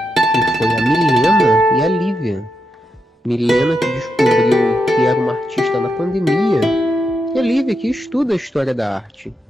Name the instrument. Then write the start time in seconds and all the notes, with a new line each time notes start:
qanun
Already playing: G5
0.16 A5
0.23 A5
0.34 A5
0.41 A5
0.47 A5
0.54 A5
0.62 A5
0.70 A5
0.78 A5
0.86 A5
0.95 A5
1.01 A5
1.09 A5
1.16 A5
1.24 A5
1.40 A4
3.49 B4
3.82 C5
4.19 A4
4.26 B4
4.31 A4
4.51 G4
4.88 A4
5.58 G4
6.27 G4
6.62 E4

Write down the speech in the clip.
que foi a Milena e a Lívia. Milena que descobriu que era uma artista na pandemia, e a Lívia que estuda a história da arte.